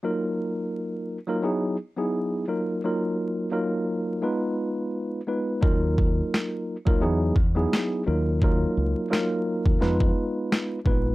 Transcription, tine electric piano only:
X:1
M:4/4
L:1/16
Q:"Swing 16ths" 1/4=86
K:Ebm
V:1 name="Tine electric piano"
[G,B,EFB]6 z [G,B,EFB] [^F,=B,^D=E^G]2 z [F,B,DEG]3 [_G,_B,_E=FB]2 | [G,B,EFB]4 [G,B,EFB]4 [A,CEFc]6 [A,CEFc]2 | [G,B,EFB]6 z [G,B,EFB] [^F,=B,^D=E^G]2 z [F,B,DEG]3 [_G,_B,_E=FB]2 | [G,B,EFB]4 [G,B,EFB]4 [A,CEFc]6 [A,CEFc]2 |]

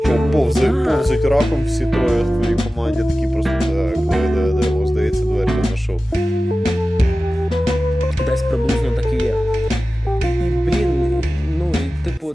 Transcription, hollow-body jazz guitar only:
X:1
M:4/4
L:1/8
Q:"Swing" 1/4=118
K:Gmix
V:1 name="Hollow-body jazz guitar"
[D,A,C^F] z6 [=F,B,D]- | [F,B,D]2 z3 [G,_B,E] z2 | [D,A,C^F] z4 [D,A,CF] z2 | z8 |
z8 | z8 |]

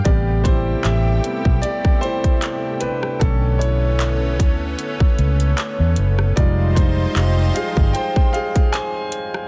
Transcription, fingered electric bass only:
X:1
M:4/4
L:1/16
Q:"Swing 16ths" 1/4=76
K:Bphr
V:1 name="Fingered electric bass" clef=bass
A,,,4 A,,,2 z B,,, z8 | B,,,6 D,,2 z2 ^C,,2 z E,, F,,,2 | =F,,,4 F,,,2 z G,,, z8 |]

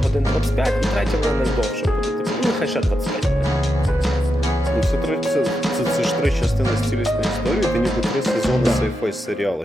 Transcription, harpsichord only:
X:1
M:4/4
L:1/16
Q:"Swing 16ths" 1/4=75
K:G#m
V:1 name="Harpsichord"
z [D,A,^B,A] z4 [D,A,B,G] z8 z | z [E,B,CG]4- [E,B,CG] [E,B,CG]6- [E,B,CG] [E,B,CA]3 | z [D,A,^B,A] z4 [D,A,B,G] z4 [D,A,B,G] z4 |]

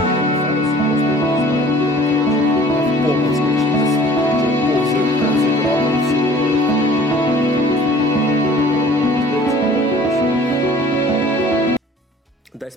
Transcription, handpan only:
X:1
M:4/4
L:1/16
Q:"Swing 16ths" 1/4=102
K:Bm
V:1 name="Handpan"
B, D F D D A, D F E B, B, D F D D A, | D F E B, B, D F D D A, D F E B, B, D | F D D A, D F E B, B, D F D D A, D F | E B, B, D F D D A, D F D A, D B, B, A |
C A, C F E B, B, C F C C A, C F E B, |]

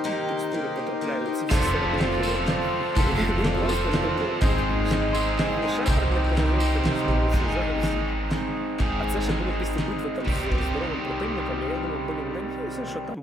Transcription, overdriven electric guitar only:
X:1
M:3/4
L:1/8
Q:1/4=124
K:Cm
V:1 name="Overdriven electric guitar"
z6 | [F,CF=Ac]3 [F,CFAc]3 | [F,CF=Ac]3 [F,CFAc]3 | [A,CEAc]3 [A,CEAc]3 |
[C,G,CEGc]3 [C,G,CEGc]3 | [A,CEA]6 | [A,CEA]6 | [C,E,G,CG] [C,E,G,CG]4- [C,E,G,CG]- |
[C,E,G,CG]6 |]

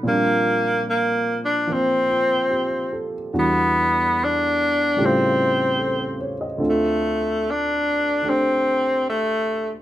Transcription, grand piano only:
X:1
M:4/4
L:1/16
Q:"Swing" 1/4=73
K:Bb
V:1 name="Grand piano"
z8 z2 F2 G2 A2- | A z8 z3 A ^B ^c e | z16 |]
V:2 name="Grand piano"
[B,,F,G,CD]8 [F,B,C]8 | [=E,,=E,G,D^F]8 [A,,^C,G,A,^EG]8 | [D,,D,CFA]8 [D,A,DG]8 |]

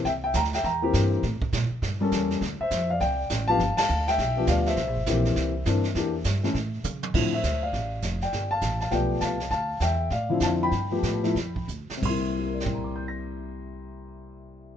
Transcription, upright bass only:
X:1
M:4/4
L:1/8
Q:"Swing" 1/4=203
K:Cmix
V:1 name="Upright bass" clef=bass
C,,2 D,,2 E,,2 G,,2 | A,, z B,, z G,,2 E,,2 | D,, z F,,2 C,,2 A,,,2 | G,,, z D,,2 =B,,,2 D,,2 |
(3C,, B,,, G,,, B,,,2 C,,2 G,,2 | E,,2 G,,2 A,,2 ^C,2 | A,,2 D,,2 A,,,2 F,,,2 | G,,,2 A,,,2 =B,,,2 C,,2 |
D,,2 E,,2 A,,2 F,,2 | G,,2 A,,2 F,,2 D,, z | C,,8- | C,,8 |]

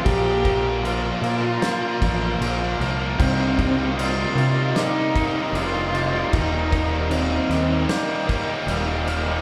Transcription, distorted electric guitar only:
X:1
M:4/4
L:1/16
Q:1/4=76
K:Cm
V:1 name="Distorted electric guitar"
[B,,F,B,FB] [B,FB] [F,B,FB] [B,FB] [B,,F,B,FB]2 [F,B,FB]3 [B,FB] [F,B,FB] [B,FB] [B,,F,B,FB]2 [F,B,FB] [B,FB] | [C,,G,,C,G,B,E] [C,G,B,E] [C,G,B,E] [C,G,B,E] [C,,G,,C,G,B,E]2 [C,G,B,E]3 [C,G,B,E] [C,G,B,E] [C,G,B,E] [C,,G,,C,G,B,E]2 [C,G,B,E] [C,G,B,E] | [E,,B,,E,G,B,E] [E,G,B,E] [E,G,B,E] [E,G,B,E] [E,,B,,E,G,B,E]2 [E,G,B,E]3 [E,G,B,E] [E,G,B,E] [E,G,B,E] [E,,B,,E,G,B,E]2 [E,G,B,E] [E,G,B,E] |]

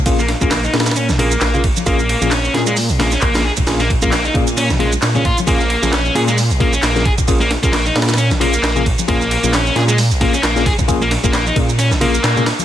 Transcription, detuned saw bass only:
X:1
M:4/4
L:1/16
Q:"Swing 16ths" 1/4=133
K:Bbm
V:1 name="Detuned saw bass" clef=bass
B,,,2 z B,,,2 z B,,3 B,,,2 z B,,,2 z2 | B,,,2 z B,,,2 z B,,3 B,,,2 z B,,,2 z2 | B,,,2 z B,,,2 z B,,3 B,,,2 z B,,2 z2 | B,,,2 z B,,,2 z B,,3 B,,,2 z B,,,2 z2 |
B,,,2 z B,,,2 z B,,3 B,,,2 z B,,,2 z2 | B,,,2 z B,,,2 z B,,3 B,,,2 z B,,,2 z2 | B,,,2 z B,,,2 z B,,3 B,,,2 z B,,2 z2 |]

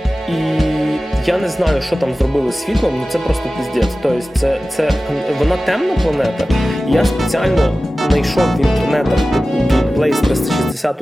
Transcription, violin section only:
X:1
M:4/4
L:1/16
Q:"Swing 16ths" 1/4=112
K:Bmix
V:1 name="Violin section"
[A,Fc]16 | [G,EB]16 | [A,Fc]16 | [A,A]2 z [B,B]3 [Cc]4 z6 |
[A,A]2 z [B,B]3 [Cc]4 z6 |]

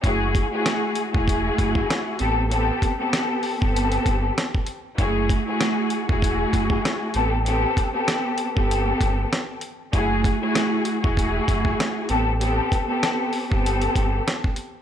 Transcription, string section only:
X:1
M:4/4
L:1/16
Q:"Swing 16ths" 1/4=97
K:A
V:1 name="String section"
[A,EFG]3 [A,EFG]4 [A,EFG]6- [A,EFG] [B,=C=GA] z | [B,=C=GA]3 [B,CGA]4 [B,CGA]6 z3 | [A,EFG]3 [A,EFG]4 [A,EFG]6- [A,EFG] [B,=C=GA] z | [B,=C=GA]3 [B,CGA]4 [B,CGA]6 z3 |
[A,EFG]3 [A,EFG]4 [A,EFG]6- [A,EFG] [B,=C=GA] z | [B,=C=GA]3 [B,CGA]4 [B,CGA]6 z3 |]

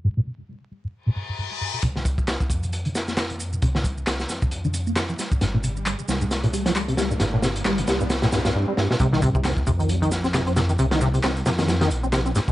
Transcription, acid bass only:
X:1
M:4/4
L:1/16
Q:"Swing 16ths" 1/4=134
K:Cm
V:1 name="Acid bass" clef=bass
G,, =A,, C, z G, G,, G, G,, z A,, G,, G,, G,, G, G,, =B,, | C, D, z4 C C, z D, z B, C F, C C, | C, D, F, z C C, C C, z D, C B, C F, G, G,, | G,, =A,, C, z G, G,, G, G,, z A,, G, F, G, C, G, G,, |
G,, =A,, C, z G, G,, G, G,, z A,, G,, G,, G,, G, G,, =B,, | C, E, C, C, C z C, E, G, E, z C C, C C, E, | C, E, C, C, C z C, E, G, E, z C C, C G,, =B,, |]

